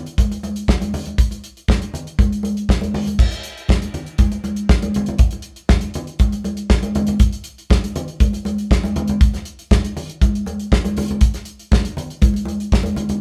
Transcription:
0.06 closed hi-hat soft
0.18 kick loud
0.18 closed hi-hat medium
0.18 muted conga soft
0.18 high conga medium
0.32 closed hi-hat soft
0.32 muted conga soft
0.43 closed hi-hat medium
0.43 high conga medium
0.56 closed hi-hat medium
0.68 kick loud
0.68 snare loud
0.68 muted conga soft
0.81 closed hi-hat medium
0.81 high conga medium
0.94 open hi-hat medium
0.94 high conga medium
0.94 low conga medium
1.06 closed hi-hat medium
1.06 high conga medium
1.18 kick loud
1.18 closed hi-hat medium
1.31 closed hi-hat soft
1.31 muted conga soft
1.44 closed hi-hat medium
1.57 closed hi-hat soft
1.68 kick loud
1.68 snare loud
1.68 muted conga soft
1.68 high conga medium
1.82 closed hi-hat medium
1.82 muted conga soft
1.94 closed hi-hat medium
1.94 low conga medium
2.07 closed hi-hat soft
2.19 kick loud
2.19 closed hi-hat medium
2.19 muted conga soft
2.19 high conga medium
2.32 closed hi-hat soft
2.43 closed hi-hat medium
2.43 high conga medium
2.57 closed hi-hat soft
2.69 kick loud
2.69 snare loud
2.81 closed hi-hat medium
2.81 muted conga soft
2.81 high conga medium
2.94 open hi-hat medium
2.94 high conga medium
2.94 low conga medium
3.07 closed hi-hat medium
3.07 high conga medium
3.19 kick loud
3.19 crash loud
3.19 muted conga soft
3.31 closed hi-hat medium
3.31 muted conga soft
3.43 closed hi-hat medium
3.57 closed hi-hat soft
3.69 kick loud
3.69 snare loud
3.69 muted conga soft
3.69 high conga medium
3.82 closed hi-hat medium
3.82 muted conga soft
3.94 closed hi-hat medium
3.94 low conga medium
4.06 closed hi-hat soft
4.18 kick loud
4.18 closed hi-hat medium
4.18 muted conga soft
4.18 high conga medium
4.32 closed hi-hat soft
4.32 muted conga soft
4.44 closed hi-hat medium
4.44 high conga medium
4.56 closed hi-hat medium
4.69 kick loud
4.69 snare loud
4.69 muted conga soft
4.82 closed hi-hat medium
4.82 high conga medium
4.94 closed hi-hat medium
4.94 high conga medium
4.94 low conga medium
5.06 closed hi-hat medium
5.06 high conga medium
5.06 low conga medium
5.18 kick loud
5.18 closed hi-hat loud
5.31 closed hi-hat medium
5.31 muted conga soft
5.42 closed hi-hat medium
5.56 closed hi-hat soft
5.69 kick loud
5.69 snare loud
5.69 high conga medium
5.81 closed hi-hat medium
5.81 muted conga soft
5.94 closed hi-hat medium
5.94 low conga medium
6.07 closed hi-hat soft
6.19 kick loud
6.19 closed hi-hat medium
6.19 high conga medium
6.32 closed hi-hat soft
6.32 muted conga soft
6.44 closed hi-hat medium
6.44 high conga medium
6.57 closed hi-hat medium
6.70 kick loud
6.70 snare loud
6.83 closed hi-hat medium
6.83 muted conga soft
6.83 high conga medium
6.95 closed hi-hat medium
6.95 high conga medium
6.95 low conga medium
7.07 closed hi-hat medium
7.07 high conga medium
7.07 low conga medium
7.19 kick loud
7.19 closed hi-hat medium
7.19 muted conga soft
7.33 closed hi-hat medium
7.44 closed hi-hat medium
7.58 closed hi-hat soft
7.70 kick loud
7.70 snare loud
7.70 muted conga soft
7.70 high conga medium
7.84 closed hi-hat medium
7.84 muted conga soft
7.96 closed hi-hat medium
7.96 low conga loud
8.08 closed hi-hat soft
8.20 kick loud
8.20 closed hi-hat medium
8.20 high conga medium
8.33 closed hi-hat soft
8.33 muted conga soft
8.45 closed hi-hat medium
8.45 high conga medium
8.58 closed hi-hat soft
8.71 kick loud
8.71 snare loud
8.71 muted conga soft
8.83 closed hi-hat medium
8.83 muted conga soft
8.83 high conga medium
8.96 closed hi-hat medium
8.96 high conga loud
8.96 low conga medium
9.08 closed hi-hat medium
9.08 high conga medium
9.08 low conga medium
9.21 kick loud
9.21 closed hi-hat medium
9.34 snare soft
9.34 closed hi-hat soft
9.34 muted conga soft
9.45 closed hi-hat medium
9.59 closed hi-hat soft
9.71 kick loud
9.71 snare loud
9.71 muted conga soft
9.71 high conga medium
9.84 closed hi-hat medium
9.84 muted conga soft
9.97 open hi-hat medium
9.97 low conga medium
10.10 closed hi-hat medium
10.22 kick loud
10.22 closed hi-hat medium
10.22 muted conga soft
10.22 high conga medium
10.35 closed hi-hat soft
10.46 closed hi-hat medium
10.46 high conga medium
10.60 closed hi-hat soft
10.72 kick loud
10.72 snare loud
10.85 closed hi-hat medium
10.85 high conga medium
10.97 open hi-hat medium
10.97 high conga medium
10.97 low conga medium
11.08 closed hi-hat medium
11.08 high conga medium
11.08 low conga medium
11.21 kick loud
11.21 closed hi-hat loud
11.34 snare soft
11.34 closed hi-hat soft
11.45 closed hi-hat medium
11.59 closed hi-hat soft
11.71 kick loud
11.71 snare loud
11.71 muted conga soft
11.71 high conga medium
11.85 closed hi-hat medium
11.85 muted conga soft
11.97 closed hi-hat medium
11.97 low conga medium
12.10 closed hi-hat soft
12.22 kick loud
12.22 closed hi-hat medium
12.22 muted conga soft
12.22 high conga medium
12.34 closed hi-hat soft
12.34 muted conga soft
12.45 closed hi-hat medium
12.45 high conga medium
12.60 closed hi-hat soft
12.72 kick loud
12.72 snare loud
12.72 muted conga soft
12.83 closed hi-hat medium
12.83 muted conga soft
12.83 high conga medium
12.96 closed hi-hat medium
12.96 high conga medium
12.96 low conga medium
13.09 closed hi-hat medium
13.09 high conga medium
13.09 low conga medium

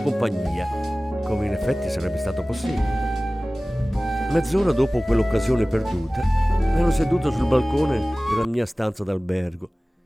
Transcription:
0.00 0.42 G#2 medium
0.00 0.44 G#3 medium
0.00 0.44 C#4 medium
0.00 0.44 F#4 medium
0.00 0.44 C#5 medium
0.07 0.32 C#5 medium
0.07 closed hi-hat soft
0.31 0.47 D#5 medium
0.31 open hi-hat soft
0.45 1.57 C#2 medium
0.45 1.09 G#5 medium
0.45 open hi-hat soft
0.71 1.07 A#3 medium
0.71 1.07 D#4 soft
0.71 1.08 G#4 soft
0.71 1.08 C#5 medium
0.84 closed hi-hat soft
1.11 1.60 G#3 medium
1.11 1.60 C#4 soft
1.11 1.60 F#4 medium
1.11 1.60 C#5 medium
1.23 1.50 F#5 medium
1.23 open hi-hat soft
1.49 1.88 D#5 medium
1.61 2.73 C#2 medium
1.61 2.69 G#3 medium
1.61 2.69 C#4 soft
1.61 2.69 F#4 soft
1.61 2.69 B4 medium
1.61 open hi-hat soft
1.87 2.00 C#5 medium
2.00 2.40 D#5 medium
2.00 closed hi-hat soft
2.24 open hi-hat soft
2.39 2.65 E5 medium
2.52 snare soft
2.63 2.79 F#5 medium
2.63 snare medium
2.77 3.63 A1 medium
2.77 2.99 A#3 soft
2.77 3.00 D#4 soft
2.77 3.00 G#4 soft
2.77 3.00 C5 soft
2.77 3.40 G5 medium
2.77 kick medium
2.77 ride medium
3.02 3.35 A3 soft
3.02 3.35 D4 soft
3.02 3.36 G4 soft
3.02 3.36 B4 soft
3.15 closed hi-hat soft
3.42 3.54 A3 medium
3.42 3.54 D4 soft
3.42 3.54 G4 soft
3.42 3.54 C#5 medium
3.55 3.91 D5 medium
3.55 open hi-hat soft
3.67 3.79 B1 medium
3.79 3.92 G1 medium
3.79 kick medium
3.93 5.04 A1 medium
3.93 4.16 A#3 medium
3.93 4.16 D#4 soft
3.93 4.16 G#4 soft
3.93 4.16 C5 medium
3.93 4.43 G5 medium
3.93 open hi-hat soft
4.20 4.52 A3 soft
4.20 4.52 D4 soft
4.20 4.52 G4 soft
4.20 4.53 B4 medium
4.31 closed hi-hat soft
4.44 snare soft
4.56 4.69 B3 medium
4.56 4.69 E4 medium
4.56 4.69 A4 soft
4.56 4.69 C#5 medium
4.56 snare soft
4.69 4.95 D5 medium
4.69 open hi-hat soft
4.94 5.71 E5 medium
5.08 6.20 A1 medium
5.08 5.31 G#3 medium
5.08 5.31 C#4 soft
5.08 5.31 F#4 soft
5.08 5.31 A#4 medium
5.08 open hi-hat soft
5.35 5.67 A3 medium
5.35 5.67 D4 soft
5.35 5.68 G4 soft
5.35 5.68 B4 medium
5.46 closed hi-hat soft
5.71 5.85 B3 medium
5.71 5.85 E4 medium
5.71 5.85 A4 medium
5.71 5.85 C#5 medium
5.71 open hi-hat soft
5.85 5.91 A5 medium
5.85 snare soft
5.85 open hi-hat soft
6.10 6.24 G5 medium
6.10 kick soft
6.23 6.97 E1 medium
6.23 6.61 A5 medium
6.23 open hi-hat soft
6.50 6.85 G3 medium
6.50 6.85 C#4 medium
6.50 6.85 F#4 medium
6.50 6.86 A4 medium
6.59 6.99 E4 medium
6.59 7.01 G5 medium
6.59 closed hi-hat soft
6.86 7.37 A3 medium
6.86 7.37 D4 medium
6.86 7.37 G4 soft
6.86 7.37 C#5 medium
6.86 open hi-hat soft
6.97 7.36 C2 medium
6.97 7.24 D4 medium
6.97 7.26 F#5 medium
6.97 closed hi-hat soft
7.23 8.15 D#4 medium
7.23 8.19 G#5 medium
7.38 8.25 C#2 medium
7.38 7.63 A#3 soft
7.38 7.63 D#4 soft
7.38 7.63 G#4 soft
7.38 7.63 C#5 medium
7.38 open hi-hat soft
7.77 8.01 A#3 medium
7.77 8.00 D#4 medium
7.77 8.00 G#4 soft
7.77 8.01 C#5 medium
7.77 closed hi-hat soft
8.02 open hi-hat soft
8.13 8.45 G#4 medium
8.13 8.45 C#6 medium
8.13 open hi-hat soft
8.28 8.41 D#2 medium
8.42 8.45 C2 medium

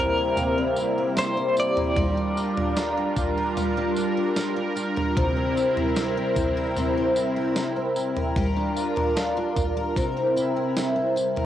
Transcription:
0.00 0.36 C3 loud
0.00 0.67 G3 medium
0.00 11.45 G3 medium
0.00 1.93 A#3 medium
0.00 0.56 C4 medium
0.00 1.94 C4 medium
0.00 0.76 E4 medium
0.00 1.93 E4 medium
0.00 1.18 A#4 loud
0.00 0.30 G5 soft
0.18 0.38 A#4 medium
0.37 2.05 C3 medium
0.37 0.97 A#4 medium
0.37 floor tom medium
0.37 tambourine medium
0.58 1.36 C4 medium
0.76 1.16 E4 medium
0.76 tambourine medium
0.98 1.77 A#4 medium
1.16 1.56 E4 medium
1.16 1.55 C5 loud
1.16 2.28 C6 medium
1.16 snare loud
1.16 tambourine loud
1.37 2.05 C4 medium
1.57 2.05 E4 medium
1.57 3.14 D5 loud
1.57 tambourine medium
1.77 1.97 A#4 medium
1.77 floor tom medium
1.96 3.57 G3 medium
1.96 5.13 D4 medium
1.96 5.13 F4 medium
1.96 8.32 A#4 medium
1.96 2.57 A#4 medium
1.96 kick loud
1.96 floor tom loud
2.17 2.96 D4 medium
2.37 2.76 F4 medium
2.37 tambourine medium
2.57 3.37 A#4 medium
2.57 floor tom medium
2.75 3.16 F4 medium
2.75 3.88 A#5 medium
2.75 snare loud
2.75 tambourine medium
2.97 3.76 D4 medium
3.16 3.96 F4 medium
3.16 kick loud
3.16 floor tom medium
3.16 tambourine medium
3.37 3.57 A#4 medium
3.57 7.07 G3 medium
3.57 4.17 A#4 medium
3.57 floor tom medium
3.57 tambourine medium
3.77 4.55 D4 medium
3.96 4.36 F4 medium
3.96 tambourine medium
4.17 4.96 A#4 medium
4.36 4.75 F4 medium
4.36 snare loud
4.36 tambourine medium
4.56 5.24 D4 medium
4.76 5.24 F4 medium
4.76 tambourine medium
4.96 5.17 A#4 medium
4.96 floor tom medium
5.16 6.77 C3 loud
5.16 8.33 C4 medium
5.16 8.34 E4 medium
5.16 5.77 A#4 medium
5.16 kick loud
5.16 floor tom loud
5.37 6.16 C4 medium
5.57 5.96 E4 medium
5.57 tambourine medium
5.77 6.57 A#4 medium
5.77 floor tom medium
5.96 6.35 E4 medium
5.96 snare loud
5.96 tambourine medium
6.17 6.96 C4 medium
6.36 7.16 E4 medium
6.36 kick loud
6.36 floor tom medium
6.36 tambourine medium
6.57 6.78 A#4 medium
6.77 8.45 C3 medium
6.77 7.36 A#4 medium
6.77 floor tom medium
6.77 tambourine medium
6.97 7.75 C4 medium
7.16 7.55 E4 medium
7.16 tambourine medium
7.36 8.16 A#4 medium
7.56 7.95 E4 medium
7.56 snare loud
7.56 tambourine loud
7.76 8.44 C4 medium
7.96 8.45 E4 medium
7.96 8.72 G5 medium
7.96 tambourine medium
8.16 8.37 A#4 medium
8.16 floor tom medium
8.36 11.45 G3 medium
8.36 9.95 D4 medium
8.36 9.95 F4 medium
8.36 11.45 A#4 medium
8.36 8.96 A#4 medium
8.36 kick loud
8.36 floor tom loud
8.57 9.35 D4 medium
8.77 9.15 F4 medium
8.77 tambourine medium
8.96 9.76 A#4 medium
8.96 floor tom medium
9.16 9.55 F4 medium
9.16 snare loud
9.16 tambourine medium
9.37 10.05 D4 medium
9.56 10.04 F4 medium
9.56 kick medium
9.56 floor tom medium
9.56 tambourine medium
9.77 9.97 A#4 medium
9.96 11.45 C3 loud
9.96 11.45 C4 medium
9.96 11.45 E4 medium
9.96 10.56 A#4 medium
9.96 kick medium
9.96 tambourine medium
10.17 10.95 C4 medium
10.36 10.76 E4 medium
10.36 tambourine medium
10.56 11.36 A#4 medium
10.76 11.16 E4 medium
10.76 11.45 E5 medium
10.76 snare loud
10.76 tambourine loud
10.96 11.45 C4 medium
11.02 11.45 G5 soft
11.16 11.45 E4 medium
11.16 tambourine medium
11.36 11.45 A#4 medium
11.36 floor tom medium

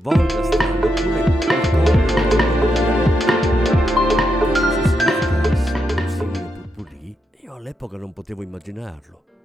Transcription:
0.11 1.46 E4 medium
0.11 7.33 A5 medium
0.11 kick loud
0.15 0.53 D1 medium
0.15 7.33 A3 medium
0.15 1.48 F4 medium
0.20 1.50 C5 medium
0.30 closed hi-hat soft
0.52 1.40 F1 medium
0.52 7.32 D4 medium
0.52 closed hi-hat medium
0.52 low woodblock medium
0.60 cross-stick loud
0.78 7.32 C5 medium
0.78 1.95 E5 medium
0.83 low woodblock medium
0.95 7.32 G4 medium
0.95 closed hi-hat medium
1.27 kick loud
1.42 closed hi-hat medium
1.48 1.90 E4 medium
1.48 1.90 F4 medium
1.48 cross-stick loud
1.52 1.94 C5 loud
1.64 kick medium
1.64 closed hi-hat soft
1.72 1.93 D2 medium
1.86 closed hi-hat medium
1.86 low woodblock medium
1.91 2.32 G1 medium
1.91 3.25 F4 medium
1.91 3.26 A4 medium
1.91 kick loud
1.96 3.28 A#3 medium
1.96 3.29 C5 medium
2.09 closed hi-hat soft
2.17 cross-stick medium
2.31 3.19 A#1 loud
2.31 closed hi-hat medium
2.31 low woodblock medium
2.40 cross-stick loud
2.57 3.74 F5 medium
2.62 low woodblock medium
2.76 closed hi-hat medium
3.06 kick loud
3.21 closed hi-hat medium
3.27 3.72 A#3 medium
3.27 3.70 F4 medium
3.27 3.72 A4 medium
3.27 cross-stick loud
3.31 3.73 C5 loud
3.43 kick medium
3.43 closed hi-hat soft
3.52 3.65 A#1 medium
3.66 closed hi-hat medium
3.70 4.12 D1 medium
3.70 5.04 E4 medium
3.70 5.06 F4 medium
3.70 kick loud
3.78 5.08 C5 medium
3.88 closed hi-hat soft
3.97 4.20 C6 loud
4.10 4.98 F1 loud
4.10 closed hi-hat medium
4.10 low woodblock soft
4.19 cross-stick loud
4.41 low woodblock medium
4.55 5.53 E5 medium
4.55 4.61 F6 medium
4.55 closed hi-hat medium
4.63 4.72 F6 medium
4.85 kick loud
5.00 5.45 G6 medium
5.00 closed hi-hat medium
5.06 5.48 E4 medium
5.06 5.51 F4 medium
5.06 cross-stick loud
5.10 5.52 C5 loud
5.22 kick medium
5.22 closed hi-hat soft
5.30 5.51 D2 loud
5.44 closed hi-hat medium
5.44 low woodblock medium
5.49 6.83 D4 medium
5.49 6.85 F4 medium
5.49 kick loud
5.57 6.87 A#3 loud
5.67 closed hi-hat soft
5.75 cross-stick medium
5.89 6.64 F2 loud
5.89 closed hi-hat medium
5.89 low woodblock soft
5.98 cross-stick loud
6.20 low woodblock medium
6.31 7.32 F5 medium
6.35 closed hi-hat medium
6.65 6.80 F2 medium
6.65 kick loud
6.79 7.08 G1 medium
6.79 closed hi-hat medium
6.85 7.31 A#3 loud
6.85 7.29 D4 medium
6.85 7.30 F4 medium
6.85 cross-stick loud
7.01 kick medium
7.01 closed hi-hat soft
7.10 7.31 C2 medium
7.24 closed hi-hat medium

